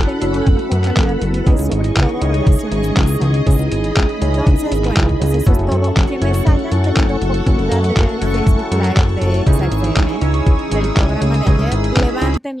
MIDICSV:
0, 0, Header, 1, 5, 480
1, 0, Start_track
1, 0, Tempo, 500000
1, 1407, Time_signature, 4, 2, 24, 8
1, 11880, End_track
2, 0, Start_track
2, 0, Title_t, "String machine"
2, 0, Program_c, 0, 50
2, 0, Note_on_c, 0, 69, 76
2, 0, Note_on_c, 0, 78, 72
2, 0, Note_on_c, 0, 83, 73
2, 1369, Note_off_c, 0, 69, 0
2, 1369, Note_off_c, 0, 78, 0
2, 1387, Note_off_c, 0, 83, 0
2, 1407, Note_on_c, 0, 68, 78
2, 1407, Note_on_c, 0, 75, 73
2, 1407, Note_on_c, 0, 85, 72
2, 3308, Note_off_c, 0, 85, 0
2, 3327, Note_on_c, 0, 83, 75
2, 5208, Note_off_c, 0, 68, 0
2, 5209, Note_off_c, 0, 75, 0
2, 5228, Note_off_c, 0, 83, 0
2, 5247, Note_on_c, 0, 69, 81
2, 5247, Note_on_c, 0, 78, 74
2, 5248, Note_on_c, 0, 85, 75
2, 9049, Note_off_c, 0, 69, 0
2, 9049, Note_off_c, 0, 78, 0
2, 9089, Note_on_c, 0, 68, 79
2, 9089, Note_on_c, 0, 87, 73
2, 9089, Note_on_c, 0, 88, 89
2, 10969, Note_off_c, 0, 85, 0
2, 11007, Note_on_c, 0, 83, 74
2, 11880, Note_off_c, 0, 68, 0
2, 11880, Note_off_c, 0, 83, 0
2, 11880, Note_off_c, 0, 87, 0
2, 11880, Note_off_c, 0, 88, 0
2, 11880, End_track
3, 0, Start_track
3, 0, Title_t, "Analog polysynth"
3, 0, Program_c, 1, 90
3, 0, Note_on_c, 1, 61, 79
3, 0, Note_on_c, 1, 64, 69
3, 0, Note_on_c, 1, 66, 70
3, 0, Note_on_c, 1, 69, 84
3, 178, Note_off_c, 1, 61, 0
3, 178, Note_off_c, 1, 64, 0
3, 178, Note_off_c, 1, 66, 0
3, 178, Note_off_c, 1, 69, 0
3, 207, Note_on_c, 1, 61, 91
3, 207, Note_on_c, 1, 64, 83
3, 207, Note_on_c, 1, 66, 82
3, 207, Note_on_c, 1, 69, 96
3, 1378, Note_off_c, 1, 61, 0
3, 1378, Note_off_c, 1, 64, 0
3, 1378, Note_off_c, 1, 66, 0
3, 1378, Note_off_c, 1, 69, 0
3, 1408, Note_on_c, 1, 61, 91
3, 1408, Note_on_c, 1, 63, 84
3, 1408, Note_on_c, 1, 64, 84
3, 1408, Note_on_c, 1, 68, 101
3, 2099, Note_off_c, 1, 61, 0
3, 2099, Note_off_c, 1, 63, 0
3, 2099, Note_off_c, 1, 64, 0
3, 2099, Note_off_c, 1, 68, 0
3, 2127, Note_on_c, 1, 61, 94
3, 2128, Note_on_c, 1, 63, 83
3, 2128, Note_on_c, 1, 64, 84
3, 2128, Note_on_c, 1, 73, 102
3, 2578, Note_off_c, 1, 61, 0
3, 2578, Note_off_c, 1, 64, 0
3, 2579, Note_off_c, 1, 63, 0
3, 2579, Note_off_c, 1, 73, 0
3, 2607, Note_on_c, 1, 61, 79
3, 2607, Note_on_c, 1, 63, 71
3, 2607, Note_on_c, 1, 64, 72
3, 2607, Note_on_c, 1, 68, 86
3, 3298, Note_off_c, 1, 61, 0
3, 3298, Note_off_c, 1, 63, 0
3, 3298, Note_off_c, 1, 64, 0
3, 3298, Note_off_c, 1, 68, 0
3, 3327, Note_on_c, 1, 64, 70
3, 3328, Note_on_c, 1, 61, 76
3, 3328, Note_on_c, 1, 63, 70
3, 3328, Note_on_c, 1, 68, 85
3, 4018, Note_off_c, 1, 61, 0
3, 4018, Note_off_c, 1, 64, 0
3, 4019, Note_off_c, 1, 63, 0
3, 4019, Note_off_c, 1, 68, 0
3, 4048, Note_on_c, 1, 61, 91
3, 4048, Note_on_c, 1, 63, 82
3, 4048, Note_on_c, 1, 64, 80
3, 4048, Note_on_c, 1, 68, 100
3, 5218, Note_off_c, 1, 63, 0
3, 5219, Note_off_c, 1, 61, 0
3, 5219, Note_off_c, 1, 64, 0
3, 5219, Note_off_c, 1, 68, 0
3, 5248, Note_on_c, 1, 61, 94
3, 5248, Note_on_c, 1, 64, 86
3, 5248, Note_on_c, 1, 66, 83
3, 5248, Note_on_c, 1, 69, 101
3, 5938, Note_off_c, 1, 69, 0
3, 5939, Note_off_c, 1, 61, 0
3, 5939, Note_off_c, 1, 64, 0
3, 5939, Note_off_c, 1, 66, 0
3, 5967, Note_on_c, 1, 73, 102
3, 5968, Note_on_c, 1, 61, 92
3, 5968, Note_on_c, 1, 64, 84
3, 5968, Note_on_c, 1, 66, 86
3, 6418, Note_off_c, 1, 61, 0
3, 6418, Note_off_c, 1, 66, 0
3, 6418, Note_off_c, 1, 73, 0
3, 6419, Note_off_c, 1, 64, 0
3, 6448, Note_on_c, 1, 61, 77
3, 6448, Note_on_c, 1, 64, 72
3, 6448, Note_on_c, 1, 66, 72
3, 6449, Note_on_c, 1, 69, 87
3, 7139, Note_off_c, 1, 61, 0
3, 7139, Note_off_c, 1, 64, 0
3, 7139, Note_off_c, 1, 66, 0
3, 7139, Note_off_c, 1, 69, 0
3, 7169, Note_on_c, 1, 61, 78
3, 7169, Note_on_c, 1, 64, 70
3, 7169, Note_on_c, 1, 66, 70
3, 7169, Note_on_c, 1, 69, 83
3, 7859, Note_off_c, 1, 61, 0
3, 7859, Note_off_c, 1, 64, 0
3, 7859, Note_off_c, 1, 66, 0
3, 7859, Note_off_c, 1, 69, 0
3, 7888, Note_on_c, 1, 61, 91
3, 7888, Note_on_c, 1, 64, 82
3, 7888, Note_on_c, 1, 66, 80
3, 7888, Note_on_c, 1, 69, 98
3, 9059, Note_off_c, 1, 61, 0
3, 9059, Note_off_c, 1, 64, 0
3, 9059, Note_off_c, 1, 66, 0
3, 9059, Note_off_c, 1, 69, 0
3, 9088, Note_on_c, 1, 61, 92
3, 9088, Note_on_c, 1, 63, 86
3, 9088, Note_on_c, 1, 64, 84
3, 9088, Note_on_c, 1, 68, 102
3, 9779, Note_off_c, 1, 61, 0
3, 9779, Note_off_c, 1, 63, 0
3, 9779, Note_off_c, 1, 64, 0
3, 9779, Note_off_c, 1, 68, 0
3, 9807, Note_on_c, 1, 61, 93
3, 9807, Note_on_c, 1, 63, 83
3, 9807, Note_on_c, 1, 64, 87
3, 9807, Note_on_c, 1, 73, 102
3, 10258, Note_off_c, 1, 61, 0
3, 10258, Note_off_c, 1, 63, 0
3, 10258, Note_off_c, 1, 64, 0
3, 10258, Note_off_c, 1, 73, 0
3, 10288, Note_on_c, 1, 61, 79
3, 10288, Note_on_c, 1, 63, 72
3, 10288, Note_on_c, 1, 64, 74
3, 10288, Note_on_c, 1, 68, 89
3, 10978, Note_off_c, 1, 68, 0
3, 10979, Note_off_c, 1, 61, 0
3, 10979, Note_off_c, 1, 63, 0
3, 10979, Note_off_c, 1, 64, 0
3, 11007, Note_on_c, 1, 63, 69
3, 11008, Note_on_c, 1, 61, 78
3, 11008, Note_on_c, 1, 64, 72
3, 11008, Note_on_c, 1, 68, 87
3, 11698, Note_off_c, 1, 63, 0
3, 11698, Note_off_c, 1, 64, 0
3, 11698, Note_off_c, 1, 68, 0
3, 11699, Note_off_c, 1, 61, 0
3, 11727, Note_on_c, 1, 61, 88
3, 11727, Note_on_c, 1, 63, 83
3, 11727, Note_on_c, 1, 64, 82
3, 11727, Note_on_c, 1, 68, 100
3, 11880, Note_off_c, 1, 61, 0
3, 11880, Note_off_c, 1, 63, 0
3, 11880, Note_off_c, 1, 64, 0
3, 11880, Note_off_c, 1, 68, 0
3, 11880, End_track
4, 0, Start_track
4, 0, Title_t, "Analog synth bass"
4, 0, Program_c, 2, 38
4, 207, Note_on_c, 2, 30, 84
4, 401, Note_off_c, 2, 30, 0
4, 447, Note_on_c, 2, 30, 76
4, 544, Note_off_c, 2, 30, 0
4, 687, Note_on_c, 2, 42, 95
4, 881, Note_off_c, 2, 42, 0
4, 927, Note_on_c, 2, 30, 79
4, 1121, Note_off_c, 2, 30, 0
4, 1167, Note_on_c, 2, 30, 92
4, 1361, Note_off_c, 2, 30, 0
4, 1407, Note_on_c, 2, 37, 100
4, 1504, Note_off_c, 2, 37, 0
4, 1528, Note_on_c, 2, 37, 80
4, 1624, Note_off_c, 2, 37, 0
4, 1648, Note_on_c, 2, 32, 90
4, 1841, Note_off_c, 2, 32, 0
4, 1887, Note_on_c, 2, 37, 82
4, 1984, Note_off_c, 2, 37, 0
4, 2129, Note_on_c, 2, 37, 82
4, 2321, Note_off_c, 2, 37, 0
4, 2367, Note_on_c, 2, 37, 80
4, 2464, Note_off_c, 2, 37, 0
4, 2608, Note_on_c, 2, 32, 96
4, 2801, Note_off_c, 2, 32, 0
4, 2847, Note_on_c, 2, 37, 79
4, 3041, Note_off_c, 2, 37, 0
4, 3088, Note_on_c, 2, 37, 93
4, 3281, Note_off_c, 2, 37, 0
4, 3327, Note_on_c, 2, 37, 98
4, 3424, Note_off_c, 2, 37, 0
4, 3448, Note_on_c, 2, 37, 78
4, 3544, Note_off_c, 2, 37, 0
4, 3568, Note_on_c, 2, 32, 86
4, 3761, Note_off_c, 2, 32, 0
4, 3807, Note_on_c, 2, 37, 81
4, 3904, Note_off_c, 2, 37, 0
4, 4048, Note_on_c, 2, 37, 83
4, 4241, Note_off_c, 2, 37, 0
4, 4287, Note_on_c, 2, 37, 80
4, 4384, Note_off_c, 2, 37, 0
4, 4527, Note_on_c, 2, 32, 96
4, 4721, Note_off_c, 2, 32, 0
4, 4767, Note_on_c, 2, 37, 76
4, 4961, Note_off_c, 2, 37, 0
4, 5007, Note_on_c, 2, 37, 93
4, 5201, Note_off_c, 2, 37, 0
4, 5247, Note_on_c, 2, 30, 97
4, 5344, Note_off_c, 2, 30, 0
4, 5366, Note_on_c, 2, 30, 82
4, 5464, Note_off_c, 2, 30, 0
4, 5486, Note_on_c, 2, 42, 88
4, 5680, Note_off_c, 2, 42, 0
4, 5727, Note_on_c, 2, 30, 83
4, 5824, Note_off_c, 2, 30, 0
4, 5967, Note_on_c, 2, 30, 82
4, 6161, Note_off_c, 2, 30, 0
4, 6207, Note_on_c, 2, 30, 78
4, 6304, Note_off_c, 2, 30, 0
4, 6447, Note_on_c, 2, 42, 95
4, 6641, Note_off_c, 2, 42, 0
4, 6687, Note_on_c, 2, 30, 80
4, 6881, Note_off_c, 2, 30, 0
4, 6927, Note_on_c, 2, 30, 96
4, 7121, Note_off_c, 2, 30, 0
4, 7167, Note_on_c, 2, 30, 99
4, 7264, Note_off_c, 2, 30, 0
4, 7287, Note_on_c, 2, 30, 83
4, 7384, Note_off_c, 2, 30, 0
4, 7407, Note_on_c, 2, 42, 89
4, 7601, Note_off_c, 2, 42, 0
4, 7647, Note_on_c, 2, 30, 82
4, 7744, Note_off_c, 2, 30, 0
4, 7888, Note_on_c, 2, 30, 85
4, 8081, Note_off_c, 2, 30, 0
4, 8127, Note_on_c, 2, 30, 78
4, 8224, Note_off_c, 2, 30, 0
4, 8367, Note_on_c, 2, 42, 98
4, 8561, Note_off_c, 2, 42, 0
4, 8607, Note_on_c, 2, 30, 80
4, 8801, Note_off_c, 2, 30, 0
4, 8847, Note_on_c, 2, 30, 96
4, 9041, Note_off_c, 2, 30, 0
4, 9087, Note_on_c, 2, 37, 99
4, 9184, Note_off_c, 2, 37, 0
4, 9207, Note_on_c, 2, 37, 81
4, 9304, Note_off_c, 2, 37, 0
4, 9327, Note_on_c, 2, 32, 88
4, 9521, Note_off_c, 2, 32, 0
4, 9567, Note_on_c, 2, 37, 81
4, 9664, Note_off_c, 2, 37, 0
4, 9807, Note_on_c, 2, 37, 83
4, 10001, Note_off_c, 2, 37, 0
4, 10047, Note_on_c, 2, 37, 80
4, 10144, Note_off_c, 2, 37, 0
4, 10288, Note_on_c, 2, 32, 97
4, 10481, Note_off_c, 2, 32, 0
4, 10527, Note_on_c, 2, 37, 79
4, 10721, Note_off_c, 2, 37, 0
4, 10768, Note_on_c, 2, 37, 96
4, 10961, Note_off_c, 2, 37, 0
4, 11007, Note_on_c, 2, 37, 100
4, 11104, Note_off_c, 2, 37, 0
4, 11128, Note_on_c, 2, 37, 83
4, 11225, Note_off_c, 2, 37, 0
4, 11248, Note_on_c, 2, 32, 88
4, 11441, Note_off_c, 2, 32, 0
4, 11487, Note_on_c, 2, 37, 82
4, 11584, Note_off_c, 2, 37, 0
4, 11727, Note_on_c, 2, 37, 84
4, 11880, Note_off_c, 2, 37, 0
4, 11880, End_track
5, 0, Start_track
5, 0, Title_t, "Drums"
5, 87, Note_on_c, 9, 42, 26
5, 183, Note_off_c, 9, 42, 0
5, 206, Note_on_c, 9, 42, 90
5, 302, Note_off_c, 9, 42, 0
5, 327, Note_on_c, 9, 42, 51
5, 423, Note_off_c, 9, 42, 0
5, 446, Note_on_c, 9, 42, 51
5, 447, Note_on_c, 9, 36, 119
5, 542, Note_off_c, 9, 42, 0
5, 543, Note_off_c, 9, 36, 0
5, 567, Note_on_c, 9, 42, 27
5, 663, Note_off_c, 9, 42, 0
5, 686, Note_on_c, 9, 42, 92
5, 782, Note_off_c, 9, 42, 0
5, 806, Note_on_c, 9, 39, 37
5, 806, Note_on_c, 9, 42, 51
5, 902, Note_off_c, 9, 39, 0
5, 902, Note_off_c, 9, 42, 0
5, 926, Note_on_c, 9, 39, 121
5, 926, Note_on_c, 9, 42, 52
5, 927, Note_on_c, 9, 36, 117
5, 1022, Note_off_c, 9, 39, 0
5, 1022, Note_off_c, 9, 42, 0
5, 1023, Note_off_c, 9, 36, 0
5, 1046, Note_on_c, 9, 42, 26
5, 1142, Note_off_c, 9, 42, 0
5, 1167, Note_on_c, 9, 42, 90
5, 1263, Note_off_c, 9, 42, 0
5, 1287, Note_on_c, 9, 42, 52
5, 1383, Note_off_c, 9, 42, 0
5, 1407, Note_on_c, 9, 36, 119
5, 1407, Note_on_c, 9, 42, 52
5, 1503, Note_off_c, 9, 36, 0
5, 1503, Note_off_c, 9, 42, 0
5, 1527, Note_on_c, 9, 42, 25
5, 1623, Note_off_c, 9, 42, 0
5, 1647, Note_on_c, 9, 42, 84
5, 1743, Note_off_c, 9, 42, 0
5, 1768, Note_on_c, 9, 42, 50
5, 1864, Note_off_c, 9, 42, 0
5, 1887, Note_on_c, 9, 36, 117
5, 1888, Note_on_c, 9, 39, 122
5, 1888, Note_on_c, 9, 42, 49
5, 1983, Note_off_c, 9, 36, 0
5, 1984, Note_off_c, 9, 39, 0
5, 1984, Note_off_c, 9, 42, 0
5, 2008, Note_on_c, 9, 42, 25
5, 2104, Note_off_c, 9, 42, 0
5, 2127, Note_on_c, 9, 42, 86
5, 2223, Note_off_c, 9, 42, 0
5, 2248, Note_on_c, 9, 42, 49
5, 2344, Note_off_c, 9, 42, 0
5, 2367, Note_on_c, 9, 36, 122
5, 2368, Note_on_c, 9, 42, 48
5, 2463, Note_off_c, 9, 36, 0
5, 2464, Note_off_c, 9, 42, 0
5, 2488, Note_on_c, 9, 42, 25
5, 2584, Note_off_c, 9, 42, 0
5, 2607, Note_on_c, 9, 42, 88
5, 2703, Note_off_c, 9, 42, 0
5, 2727, Note_on_c, 9, 42, 50
5, 2823, Note_off_c, 9, 42, 0
5, 2847, Note_on_c, 9, 36, 120
5, 2847, Note_on_c, 9, 39, 123
5, 2847, Note_on_c, 9, 42, 51
5, 2943, Note_off_c, 9, 36, 0
5, 2943, Note_off_c, 9, 39, 0
5, 2943, Note_off_c, 9, 42, 0
5, 2966, Note_on_c, 9, 42, 26
5, 3062, Note_off_c, 9, 42, 0
5, 3086, Note_on_c, 9, 42, 86
5, 3182, Note_off_c, 9, 42, 0
5, 3206, Note_on_c, 9, 42, 49
5, 3302, Note_off_c, 9, 42, 0
5, 3327, Note_on_c, 9, 36, 117
5, 3327, Note_on_c, 9, 42, 49
5, 3423, Note_off_c, 9, 36, 0
5, 3423, Note_off_c, 9, 42, 0
5, 3447, Note_on_c, 9, 42, 25
5, 3543, Note_off_c, 9, 42, 0
5, 3567, Note_on_c, 9, 42, 82
5, 3663, Note_off_c, 9, 42, 0
5, 3687, Note_on_c, 9, 42, 48
5, 3783, Note_off_c, 9, 42, 0
5, 3807, Note_on_c, 9, 36, 118
5, 3807, Note_on_c, 9, 39, 121
5, 3807, Note_on_c, 9, 42, 49
5, 3903, Note_off_c, 9, 36, 0
5, 3903, Note_off_c, 9, 39, 0
5, 3903, Note_off_c, 9, 42, 0
5, 3928, Note_on_c, 9, 42, 25
5, 4024, Note_off_c, 9, 42, 0
5, 4047, Note_on_c, 9, 42, 86
5, 4143, Note_off_c, 9, 42, 0
5, 4167, Note_on_c, 9, 42, 47
5, 4263, Note_off_c, 9, 42, 0
5, 4287, Note_on_c, 9, 36, 118
5, 4287, Note_on_c, 9, 42, 48
5, 4383, Note_off_c, 9, 36, 0
5, 4383, Note_off_c, 9, 42, 0
5, 4407, Note_on_c, 9, 42, 25
5, 4503, Note_off_c, 9, 42, 0
5, 4527, Note_on_c, 9, 42, 84
5, 4623, Note_off_c, 9, 42, 0
5, 4648, Note_on_c, 9, 39, 36
5, 4648, Note_on_c, 9, 42, 48
5, 4744, Note_off_c, 9, 39, 0
5, 4744, Note_off_c, 9, 42, 0
5, 4767, Note_on_c, 9, 36, 117
5, 4768, Note_on_c, 9, 39, 118
5, 4768, Note_on_c, 9, 42, 49
5, 4863, Note_off_c, 9, 36, 0
5, 4864, Note_off_c, 9, 39, 0
5, 4864, Note_off_c, 9, 42, 0
5, 4887, Note_on_c, 9, 36, 59
5, 4888, Note_on_c, 9, 42, 24
5, 4983, Note_off_c, 9, 36, 0
5, 4984, Note_off_c, 9, 42, 0
5, 5007, Note_on_c, 9, 42, 86
5, 5103, Note_off_c, 9, 42, 0
5, 5128, Note_on_c, 9, 42, 48
5, 5224, Note_off_c, 9, 42, 0
5, 5247, Note_on_c, 9, 36, 113
5, 5248, Note_on_c, 9, 42, 50
5, 5343, Note_off_c, 9, 36, 0
5, 5344, Note_off_c, 9, 42, 0
5, 5368, Note_on_c, 9, 42, 24
5, 5464, Note_off_c, 9, 42, 0
5, 5488, Note_on_c, 9, 42, 87
5, 5584, Note_off_c, 9, 42, 0
5, 5608, Note_on_c, 9, 42, 49
5, 5704, Note_off_c, 9, 42, 0
5, 5727, Note_on_c, 9, 36, 112
5, 5728, Note_on_c, 9, 39, 112
5, 5728, Note_on_c, 9, 42, 49
5, 5823, Note_off_c, 9, 36, 0
5, 5824, Note_off_c, 9, 39, 0
5, 5824, Note_off_c, 9, 42, 0
5, 5847, Note_on_c, 9, 42, 25
5, 5943, Note_off_c, 9, 42, 0
5, 5968, Note_on_c, 9, 42, 84
5, 6064, Note_off_c, 9, 42, 0
5, 6088, Note_on_c, 9, 42, 49
5, 6184, Note_off_c, 9, 42, 0
5, 6207, Note_on_c, 9, 36, 115
5, 6208, Note_on_c, 9, 42, 48
5, 6303, Note_off_c, 9, 36, 0
5, 6304, Note_off_c, 9, 42, 0
5, 6327, Note_on_c, 9, 42, 25
5, 6423, Note_off_c, 9, 42, 0
5, 6447, Note_on_c, 9, 42, 89
5, 6543, Note_off_c, 9, 42, 0
5, 6567, Note_on_c, 9, 42, 48
5, 6663, Note_off_c, 9, 42, 0
5, 6687, Note_on_c, 9, 36, 115
5, 6687, Note_on_c, 9, 39, 117
5, 6687, Note_on_c, 9, 42, 49
5, 6783, Note_off_c, 9, 36, 0
5, 6783, Note_off_c, 9, 39, 0
5, 6783, Note_off_c, 9, 42, 0
5, 6808, Note_on_c, 9, 42, 25
5, 6904, Note_off_c, 9, 42, 0
5, 6928, Note_on_c, 9, 42, 86
5, 7024, Note_off_c, 9, 42, 0
5, 7048, Note_on_c, 9, 42, 49
5, 7144, Note_off_c, 9, 42, 0
5, 7167, Note_on_c, 9, 36, 110
5, 7167, Note_on_c, 9, 42, 52
5, 7263, Note_off_c, 9, 36, 0
5, 7263, Note_off_c, 9, 42, 0
5, 7287, Note_on_c, 9, 42, 25
5, 7383, Note_off_c, 9, 42, 0
5, 7407, Note_on_c, 9, 42, 87
5, 7503, Note_off_c, 9, 42, 0
5, 7528, Note_on_c, 9, 42, 51
5, 7624, Note_off_c, 9, 42, 0
5, 7647, Note_on_c, 9, 36, 110
5, 7647, Note_on_c, 9, 39, 108
5, 7647, Note_on_c, 9, 42, 50
5, 7743, Note_off_c, 9, 36, 0
5, 7743, Note_off_c, 9, 39, 0
5, 7743, Note_off_c, 9, 42, 0
5, 7768, Note_on_c, 9, 42, 26
5, 7864, Note_off_c, 9, 42, 0
5, 7887, Note_on_c, 9, 42, 85
5, 7983, Note_off_c, 9, 42, 0
5, 8007, Note_on_c, 9, 42, 51
5, 8103, Note_off_c, 9, 42, 0
5, 8127, Note_on_c, 9, 36, 111
5, 8128, Note_on_c, 9, 42, 49
5, 8223, Note_off_c, 9, 36, 0
5, 8224, Note_off_c, 9, 42, 0
5, 8248, Note_on_c, 9, 42, 26
5, 8344, Note_off_c, 9, 42, 0
5, 8368, Note_on_c, 9, 42, 89
5, 8464, Note_off_c, 9, 42, 0
5, 8488, Note_on_c, 9, 39, 35
5, 8488, Note_on_c, 9, 42, 51
5, 8584, Note_off_c, 9, 39, 0
5, 8584, Note_off_c, 9, 42, 0
5, 8607, Note_on_c, 9, 36, 114
5, 8608, Note_on_c, 9, 39, 112
5, 8608, Note_on_c, 9, 42, 52
5, 8703, Note_off_c, 9, 36, 0
5, 8704, Note_off_c, 9, 39, 0
5, 8704, Note_off_c, 9, 42, 0
5, 8728, Note_on_c, 9, 42, 25
5, 8824, Note_off_c, 9, 42, 0
5, 8847, Note_on_c, 9, 42, 90
5, 8943, Note_off_c, 9, 42, 0
5, 8968, Note_on_c, 9, 42, 49
5, 9064, Note_off_c, 9, 42, 0
5, 9087, Note_on_c, 9, 36, 109
5, 9088, Note_on_c, 9, 42, 54
5, 9183, Note_off_c, 9, 36, 0
5, 9184, Note_off_c, 9, 42, 0
5, 9207, Note_on_c, 9, 42, 27
5, 9303, Note_off_c, 9, 42, 0
5, 9328, Note_on_c, 9, 42, 89
5, 9424, Note_off_c, 9, 42, 0
5, 9447, Note_on_c, 9, 42, 54
5, 9543, Note_off_c, 9, 42, 0
5, 9567, Note_on_c, 9, 36, 105
5, 9567, Note_on_c, 9, 39, 111
5, 9567, Note_on_c, 9, 42, 53
5, 9663, Note_off_c, 9, 36, 0
5, 9663, Note_off_c, 9, 39, 0
5, 9663, Note_off_c, 9, 42, 0
5, 9687, Note_on_c, 9, 42, 28
5, 9783, Note_off_c, 9, 42, 0
5, 9806, Note_on_c, 9, 42, 91
5, 9902, Note_off_c, 9, 42, 0
5, 9927, Note_on_c, 9, 42, 53
5, 10023, Note_off_c, 9, 42, 0
5, 10047, Note_on_c, 9, 36, 112
5, 10047, Note_on_c, 9, 42, 52
5, 10143, Note_off_c, 9, 36, 0
5, 10143, Note_off_c, 9, 42, 0
5, 10167, Note_on_c, 9, 42, 27
5, 10263, Note_off_c, 9, 42, 0
5, 10287, Note_on_c, 9, 42, 93
5, 10383, Note_off_c, 9, 42, 0
5, 10407, Note_on_c, 9, 42, 53
5, 10503, Note_off_c, 9, 42, 0
5, 10527, Note_on_c, 9, 36, 112
5, 10527, Note_on_c, 9, 39, 109
5, 10527, Note_on_c, 9, 42, 53
5, 10623, Note_off_c, 9, 36, 0
5, 10623, Note_off_c, 9, 39, 0
5, 10623, Note_off_c, 9, 42, 0
5, 10647, Note_on_c, 9, 42, 27
5, 10743, Note_off_c, 9, 42, 0
5, 10768, Note_on_c, 9, 42, 93
5, 10864, Note_off_c, 9, 42, 0
5, 10888, Note_on_c, 9, 42, 52
5, 10984, Note_off_c, 9, 42, 0
5, 11007, Note_on_c, 9, 36, 110
5, 11008, Note_on_c, 9, 42, 55
5, 11103, Note_off_c, 9, 36, 0
5, 11104, Note_off_c, 9, 42, 0
5, 11128, Note_on_c, 9, 42, 27
5, 11224, Note_off_c, 9, 42, 0
5, 11248, Note_on_c, 9, 42, 97
5, 11344, Note_off_c, 9, 42, 0
5, 11368, Note_on_c, 9, 42, 54
5, 11464, Note_off_c, 9, 42, 0
5, 11487, Note_on_c, 9, 36, 108
5, 11487, Note_on_c, 9, 39, 108
5, 11487, Note_on_c, 9, 42, 54
5, 11583, Note_off_c, 9, 36, 0
5, 11583, Note_off_c, 9, 39, 0
5, 11583, Note_off_c, 9, 42, 0
5, 11607, Note_on_c, 9, 42, 27
5, 11703, Note_off_c, 9, 42, 0
5, 11727, Note_on_c, 9, 42, 95
5, 11823, Note_off_c, 9, 42, 0
5, 11847, Note_on_c, 9, 42, 54
5, 11880, Note_off_c, 9, 42, 0
5, 11880, End_track
0, 0, End_of_file